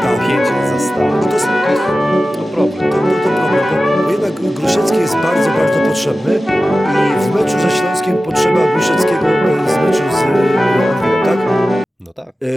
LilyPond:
<<
  \new Staff \with { instrumentName = "Trumpet" } { \time 2/4 \key b \minor \tempo 4 = 131 a'16 b'8 cis''16 b'4 | \key d \major fis'16 g'16 a'8 b'8 cis''16 b'16 | d''4 r4 | fis'16 g'16 a'8 b'8 cis''16 b'16 |
d''4 r4 | fis'16 g'16 a'8 b'8 cis''16 b'16 | cis''4 r4 | fis'16 g'16 a'16 b'16 b'16 a'8 g'16 |
fis'4. r8 | a'8 a'8 b'8 cis''16 b'16 | a'8 fis'16 a'16 g'8 fis'8 | a'16. b'32 a'8 b'8 cis''16 b'16 |
a'8 fis'16 a'16 g'8 fis'8 | }
  \new Staff \with { instrumentName = "Flugelhorn" } { \time 2/4 \key b \minor fis'16 g'8 a'16 fis'4 | \key d \major d'16 e'16 fis'8 fis'8 a'16 g'16 | a'4 r4 | d'16 e'16 fis'8 fis'8 a'16 g'16 |
a'4 r4 | cis'16 e'16 fis'8 e'8 a'16 g'16 | a'4 r4 | d'16 e'16 fis'16 g'16 g'16 fis'8 e'16 |
d'4. r8 | fis'8 fis'8 fis'8 a'16 g'16 | fis'8 d'16 fis'16 d'8 d'8 | e'16. g'32 fis'8 g'8 a'16 g'16 |
e'8 d'16 fis'16 e'8 d'8 | }
  \new Staff \with { instrumentName = "French horn" } { \time 2/4 \key b \minor r8 d'8 r8 d'8 | \key d \major r8 d'8 r8 d'8 | r8 d'8 r8 d'8 | r8 d'8 r8 d'8 |
r8 d'8 r8 d'8 | r8 cis'8 r8 cis'8 | r8 cis'8 r8 cis'8 | r8 b8 r8 b8 |
r8 a8 r8 a8 | r8 a8 r8 a8 | r8 a8 r8 a8 | r8 b8 r8 b8 |
r8 b8 r8 b8 | }
  \new Staff \with { instrumentName = "Euphonium" } { \clef bass \time 2/4 \key b \minor r8 b8 r8 b8 | \key d \major r8 fis8 r8 fis8 | r8 fis8 r8 fis8 | r8 fis8 r8 fis8 |
r8 fis8 r8 fis8 | r8 a8 r8 a8 | r8 a8 r8 a8 | r8 g8 r8 g8 |
r8 fis8 r8 fis8 | r8 fis8 r8 fis8 | r8 fis8 r8 fis8 | r8 g8 r8 g8 |
r8 g8 r8 g8 | }
  \new Staff \with { instrumentName = "Tuba" } { \clef bass \time 2/4 \key b \minor b,,4 cis,4 | \key d \major d,4 a,,8 r8 | d,4 a,,8 r8 | d,4 a,,8 r8 |
d,4 a,,8 r8 | a,,4 e,8 r8 | a,,4 d,8 r8 | g,,4 d,8 r8 |
d,4 r4 | d,4 a,,4 | d,4 ees,4 | e,4 b,,4 |
e,4 b,,4 | }
  \new DrumStaff \with { instrumentName = "Drums" } \drummode { \time 2/4 bd16 sn16 sn8 sn8 sn16 sn16 | bd16 sn16 sn16 sn16 sn16 sn16 sn16 sn16 | bd16 sn16 sn16 sn16 sn16 sn16 sn16 sn16 | bd16 sn16 sn16 sn16 sn16 sn16 sn16 sn16 |
bd16 sn16 sn16 sn16 sn8 sn16 sn16 | bd16 sn16 sn16 sn16 sn16 sn16 sn16 sn16 | bd16 sn16 sn16 sn16 sn16 sn16 sn16 sn16 | bd16 sn16 sn16 sn16 sn16 sn16 sn16 sn16 |
bd8 sn16 sn16 r4 | bd8 sn8 sn8 sn8 | bd8 sn16 sn16 sn8 sn8 | bd8 sn16 sn16 sn8 sn8 |
bd8 sn8 sn8 sn16 sn16 | }
>>